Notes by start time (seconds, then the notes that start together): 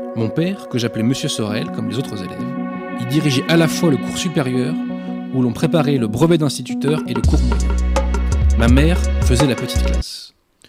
Already playing: B3 F#4 C#5
1.49 F#3 B3 C#4 F#4
1.67 F#3
1.85 B3
2.39 B3
2.57 B3
2.75 F#3
2.93 B3
3.47 B3
3.64 B3
3.82 F#3
4.00 B3
4.54 B3
4.72 B3
4.90 F#3
5.08 B3
5.62 B3
5.80 B3
5.98 F#3
6.16 B3
6.69 B3
6.88 B3, cross-stick
6.98 cross-stick
7.06 F#3
7.16 cross-stick
7.24 B1 B3 F#4 C#5, kick, closed hi-hat, crash
7.34 cross-stick
7.52 cross-stick
7.60 closed hi-hat
7.70 cross-stick
7.78 closed hi-hat
7.96 cross-stick, snare, closed hi-hat
8.14 cross-stick, closed hi-hat
8.32 C#2, cross-stick, closed hi-hat
8.42 kick
8.50 closed hi-hat
8.60 cross-stick
8.68 kick, closed hi-hat
8.78 cross-stick
8.96 cross-stick
9.04 closed hi-hat
9.22 kick, cross-stick, closed hi-hat
9.40 cross-stick, snare, closed hi-hat
9.58 cross-stick, closed hi-hat
9.76 B1, closed hi-hat
9.85 cross-stick
9.94 closed hi-hat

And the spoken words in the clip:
Mon père, que j'appelais Monsieur Sorel, comme les autres élèves, y dirigeait à la fois le cours supérieur, où l'on préparait le brevet d'instituteur, et le cours moyen. Ma mère faisait la petite classe.